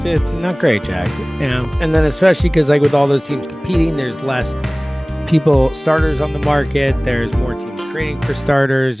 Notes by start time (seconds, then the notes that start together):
Already playing: F1 F3 A3 C4 D4 A4 F5 C6 D6
0.14 G1 A#3 D4 F4 G4 A4 D6, kick, closed hi-hat
0.61 closed hi-hat
0.83 D2, closed hi-hat
1.06 F4, snare, closed hi-hat
1.50 G1, closed hi-hat
1.73 kick, closed hi-hat
1.95 D4, kick, closed hi-hat
2.17 closed hi-hat
2.40 C4, kick, closed hi-hat
2.62 closed hi-hat
2.84 D4, snare, closed hi-hat
3.07 closed hi-hat
3.29 A#3 D4 D#4 G4 C5, closed hi-hat
3.52 closed hi-hat
3.73 D#3 A#3 D4 G4 D5, kick, closed hi-hat
4.19 closed hi-hat
4.41 C2, closed hi-hat
4.64 D#4, snare, closed hi-hat
5.08 C2, closed hi-hat
5.31 closed hi-hat
5.53 G4, kick, closed hi-hat
5.76 closed hi-hat
5.98 C2, kick, closed hi-hat
6.21 closed hi-hat
6.43 snare, closed hi-hat
6.65 closed hi-hat
6.87 G1 A#3 D4 D#4 G4, kick, closed hi-hat
7.10 closed hi-hat
7.31 D#2 G3 D4 F4 A4 F5 G5, kick, closed hi-hat
7.77 F4, closed hi-hat
8.00 A#1, closed hi-hat
8.22 D4, snare, closed hi-hat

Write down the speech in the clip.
it's, not great, Jack. You know, and then especially because like with all those teams competing, there's less people starters on the market. There's more teams trading for starters.